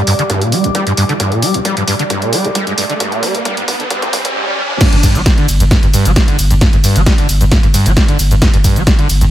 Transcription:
Already playing: G3 G4 D5 D6, riser
0.07 G2, open hi-hat
0.19 D3, closed hi-hat
0.30 G2, kick, closed hi-hat
0.42 A#2, closed hi-hat
0.52 G3, open hi-hat
0.64 G1, closed hi-hat
0.75 G3, kick, closed hi-hat
0.87 G2, closed hi-hat
0.97 G2, open hi-hat
1.09 D3, closed hi-hat
1.20 G2, kick, closed hi-hat
1.32 A#2, closed hi-hat
1.42 G3, open hi-hat
1.54 G1, closed hi-hat
1.65 G3, kick, closed hi-hat
1.77 G2, closed hi-hat
1.88 G2, open hi-hat
1.99 D3, closed hi-hat
2.10 G2, kick, closed hi-hat
2.22 A#2, closed hi-hat
2.33 G3, open hi-hat
2.45 G1, closed hi-hat
2.55 G3, kick, closed hi-hat
2.67 G2, closed hi-hat
2.78 G2, open hi-hat
2.90 D3, closed hi-hat
3.00 G2, kick, closed hi-hat
3.12 A#2, closed hi-hat
3.23 G3, kick, open hi-hat
3.35 G1, closed hi-hat
3.45 G3, kick, closed hi-hat
3.57 G2, closed hi-hat
3.68 G2, kick, open hi-hat
3.80 D3, closed hi-hat
3.90 G2, kick, closed hi-hat, swell
4.02 A#2, kick, closed hi-hat
4.13 G2, kick, open hi-hat
4.25 kick, closed hi-hat
4.36 G#2
4.47 G3
4.58 G3
4.70 F2
4.81 G2, kick, snare, closed hi-hat, crash, ride, shaker
4.93 G1 G2, closed hi-hat
5.03 G2, kick, open hi-hat, ride, shaker
5.15 G1 G3, closed hi-hat, shaker
5.26 G3, kick, snare, closed hi-hat, ride, shaker
5.38 D3, closed hi-hat
5.48 G1, open hi-hat, ride, shaker
5.60 G1 G2, closed hi-hat, shaker
5.71 G2, kick, snare, closed hi-hat, ride, shaker
5.83 G1 G2, closed hi-hat
5.94 G2, open hi-hat, ride, shaker
6.05 G1 G3, closed hi-hat, shaker
6.16 G3, kick, snare, closed hi-hat, ride, shaker
6.28 D3, closed hi-hat
6.39 G1, open hi-hat, ride, shaker
6.51 G1 G2, closed hi-hat, shaker
6.61 G2, kick, snare, closed hi-hat, ride, shaker
6.73 G1 G2, closed hi-hat
6.84 G2, open hi-hat, ride, shaker
6.96 G1 G3, closed hi-hat, shaker
7.06 G3, kick, snare, closed hi-hat, ride, shaker
7.18 D3, closed hi-hat
7.29 G1, open hi-hat, ride, shaker
7.41 G1 G2, closed hi-hat, shaker
7.52 G2, kick, snare, closed hi-hat, ride, shaker
7.63 G1 G2, closed hi-hat
7.74 G2, open hi-hat, ride, shaker
7.86 G1 G3, closed hi-hat, shaker
7.97 G3, kick, snare, closed hi-hat, ride, shaker
8.08 D3, closed hi-hat
8.19 G1, open hi-hat, ride, shaker
8.31 G1 G2, closed hi-hat, shaker
8.42 G2, kick, snare, closed hi-hat, ride, shaker
8.54 G1 G2, closed hi-hat
8.64 G2, kick, open hi-hat, ride, shaker
8.76 G1 G3, closed hi-hat, shaker
8.87 G3, kick, snare, closed hi-hat, ride, shaker
8.99 D3, closed hi-hat
9.09 G1, open hi-hat, ride, shaker
9.21 G1 G2, closed hi-hat, shaker

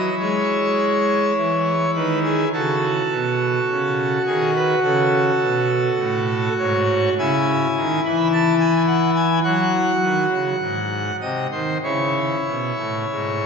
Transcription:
Already playing: E4 D#5
0.19 G#3 C#5
1.37 E3
1.95 D#3 B4
2.24 G#4
2.53 C#3 F#4 A4
3.11 B2
3.70 C#3
4.27 D#3 G#4
4.55 B4
4.83 C#3 A4
5.41 B2
5.98 A2
6.59 G#2 C#5
7.19 C#3 E4 G#5
7.77 D#3
8.05 E3 B5
8.33 A5
8.60 G#5
8.87 F#5
9.15 G#5
9.44 F#3 F#4 F#5
10.02 D#3
10.30 C#3
10.60 G#2
11.21 C3 D#5
11.52 D#3 C5
11.83 C#3 E4 C#5
12.46 B2
12.78 A2
13.11 G#2

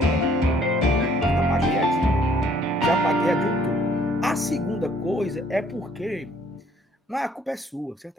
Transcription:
Already playing: F2 C5
0.01 D#2 F2 D3 A3 C4 F4
0.21 F2 D3 C4 F4, muted upright bass stroke
0.42 D2 F2 A2 C3
0.61 F2 C3 C5, muted upright bass stroke
0.81 C2 F2 D3 A3 C4 F4 D5
1.02 F2 D3 C4 F4, muted upright bass stroke
1.22 F1 F2 C3 F5
1.42 F2 C3
1.61 F2 D3 A3 C4 F4 G5
1.82 F2 D3 C4 F4 A5, muted upright bass stroke
2.02 C2 F2 G2 C3
2.22 F2 C3
2.42 F2 A2 D3
2.62 F2 D3, muted upright bass stroke
2.81 A#1 A#2 D3 G3 D4 A#5
2.85 F4

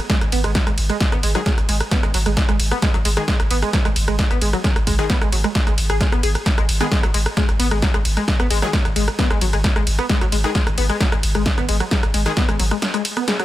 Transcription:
0.10 G#3, kick, snare, closed hi-hat, ride
0.21 G#1, cross-stick, closed hi-hat
0.32 G#1 B3, open hi-hat, ride
0.44 G#1 G#3, cross-stick, closed hi-hat
0.55 F#3, kick, snare, closed hi-hat, ride
0.67 G#1 G#3, cross-stick, closed hi-hat
0.78 G#1, open hi-hat, ride
0.90 G#3, cross-stick, closed hi-hat
1.00 kick, snare, closed hi-hat, ride
1.12 G#1 B3, cross-stick, closed hi-hat
1.23 G#1 G#3, open hi-hat, ride
1.35 D#3 F#3 G#3 G#4, cross-stick, closed hi-hat
1.46 G#3, kick, snare, closed hi-hat, ride
1.58 G#1, cross-stick, closed hi-hat
1.69 G#1 G#3, open hi-hat, ride
1.80 cross-stick, closed hi-hat
1.91 B3, kick, snare, closed hi-hat, ride
2.03 G#1 G#3, cross-stick, closed hi-hat
2.14 G#1 F#3, open hi-hat, ride
2.26 G#1 G#3, cross-stick, closed hi-hat
2.37 kick, snare, closed hi-hat, ride
2.49 G#1 G#3, cross-stick, closed hi-hat
2.60 G#1, open hi-hat, ride
2.71 B3, cross-stick, closed hi-hat
2.82 G#3, kick, snare, closed hi-hat, ride
2.94 G#1 F#3, cross-stick, closed hi-hat
3.05 G#1 G#3, open hi-hat, ride
3.17 D#3 G#3 G#4, cross-stick, closed hi-hat
3.28 G#3, kick, snare, closed hi-hat, ride
3.40 G#1, cross-stick, closed hi-hat
3.51 G#1 B3, open hi-hat, ride
3.62 G#3, cross-stick, closed hi-hat
3.73 F#3, kick, snare, closed hi-hat, ride
3.85 G#1 G#3, cross-stick, closed hi-hat
3.96 G#1, open hi-hat, ride
4.08 G#1 G#3, cross-stick, closed hi-hat
4.19 kick, snare, closed hi-hat, ride
4.31 G#1 B3, cross-stick, closed hi-hat
4.41 G#1 G#3, open hi-hat, ride
4.53 F#3, cross-stick, closed hi-hat
4.64 G#3, kick, snare, closed hi-hat, ride
4.76 G#1, cross-stick, closed hi-hat
4.87 G#1 G#3, kick, open hi-hat, ride
4.99 D#3 G#3 G#4, cross-stick, closed hi-hat
5.10 B3, kick, snare, closed hi-hat, ride
5.21 G#1 G#3, cross-stick, closed hi-hat
5.32 G#1 F#3, open hi-hat, ride
5.44 G#3, cross-stick, closed hi-hat
5.55 kick, snare, closed hi-hat, ride
5.67 G#1 G#3, cross-stick, closed hi-hat
5.78 G#1, open hi-hat, ride
5.90 G#1 G#4, cross-stick, closed hi-hat
6.01 G#3, kick, snare, closed hi-hat, ride
6.12 G#1 B3, cross-stick, closed hi-hat
6.23 G#1 G#4, open hi-hat, ride
6.35 cross-stick, closed hi-hat
6.46 kick, snare, closed hi-hat, ride
6.58 G#1 G#3, cross-stick, closed hi-hat
6.69 G#1, open hi-hat, ride
6.81 D#3 G#3 B3 G#4, cross-stick, closed hi-hat
6.91 G#3, kick, snare, closed hi-hat, ride
7.03 G#1 F#3, cross-stick, closed hi-hat
7.14 G#1 G#3, open hi-hat, ride
7.26 cross-stick, closed hi-hat
7.37 G#3, kick, snare, closed hi-hat, ride
7.49 G#1, cross-stick, closed hi-hat
7.59 G#1 B3, open hi-hat, ride
7.71 G#1 G#3, cross-stick, closed hi-hat
7.82 F#3, kick, snare, closed hi-hat, ride
7.94 G#1 G#3, cross-stick, closed hi-hat
8.05 G#1, open hi-hat, ride
8.17 G#3, cross-stick, closed hi-hat
8.28 kick, snare, closed hi-hat, ride
8.40 G#1 B3, cross-stick, closed hi-hat
8.50 G#1 G#3, open hi-hat, ride
8.62 D#3 F#3 G#3 G#4, cross-stick, closed hi-hat
8.73 G#3, kick, snare, closed hi-hat, ride
8.85 G#1, cross-stick, closed hi-hat
8.96 G#1 G#3, open hi-hat, ride
9.08 cross-stick, closed hi-hat
9.19 B3, kick, snare, closed hi-hat, ride
9.30 G#1 G#3, cross-stick, closed hi-hat
9.41 G#1 F#3, open hi-hat, ride
9.53 G#1 G#3, cross-stick, closed hi-hat
9.64 kick, snare, closed hi-hat, ride
9.76 G#1 G#3, cross-stick, closed hi-hat
9.87 G#1, open hi-hat, ride
9.99 B3, cross-stick, closed hi-hat
10.09 G#3, kick, snare, closed hi-hat, ride
10.21 G#1 F#3, cross-stick, closed hi-hat
10.32 G#1 G#3, open hi-hat, ride
10.44 D#3 G#3 G#4, cross-stick, closed hi-hat
10.55 G#3, kick, snare, closed hi-hat, ride
10.67 G#1, cross-stick, closed hi-hat
10.78 G#1 B3, open hi-hat, ride
10.89 G#3, cross-stick, closed hi-hat
11.00 F#3, kick, snare, closed hi-hat, ride
11.12 G#1 G#3, cross-stick, closed hi-hat
11.23 G#1, open hi-hat, ride
11.35 G#1 G#3, cross-stick, closed hi-hat
11.46 kick, snare, closed hi-hat, ride
11.58 G#1 B3, cross-stick, closed hi-hat
11.69 G#1 G#3, open hi-hat, ride
11.80 F#3, cross-stick, closed hi-hat
11.91 G#3, kick, snare, closed hi-hat, ride
12.03 G#1, cross-stick, closed hi-hat
12.14 G#1 G#3, open hi-hat, ride
12.26 D#3 G#3 G#4, cross-stick, closed hi-hat
12.37 B3, kick, snare, closed hi-hat, ride
12.49 G#1 G#3, cross-stick, closed hi-hat
12.60 G#1 F#3, open hi-hat, ride
12.71 G#3, cross-stick, closed hi-hat
12.82 snare, closed hi-hat, ride
12.94 G#3, cross-stick, closed hi-hat
13.05 open hi-hat, ride
13.17 B3, cross-stick, closed hi-hat
13.28 G#3, snare, closed hi-hat, ride
13.40 F#3, cross-stick, closed hi-hat

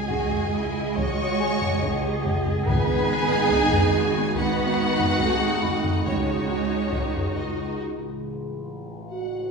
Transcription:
Already playing: C#2 G#3 G#4 C#5 D#5 G#5
0.08 F#4 F#5, taiko
0.32 taiko low
0.52 E4
0.96 F#4 C#5 C#6, taiko
1.40 G#4 G#5
1.62 taiko low
1.82 G#4, taiko
2.25 taiko low
2.46 taiko low
2.66 G#1 G#2 B3 D#4 G#4 B4 G#5, taiko
3.50 D#4, taiko
3.72 taiko low
3.93 F#4
4.35 B3 D#4 F#4 B4 F#5, taiko
4.99 taiko low
5.20 A3 G#4, taiko
5.62 D#4 B5, taiko low
5.84 taiko low
6.05 C#2 G#3 C#4 D#4 F#4 C#5, taiko
6.92 taiko
7.14 taiko low
7.35 D#4 D#5
7.80 A1
9.12 F#4 F#5

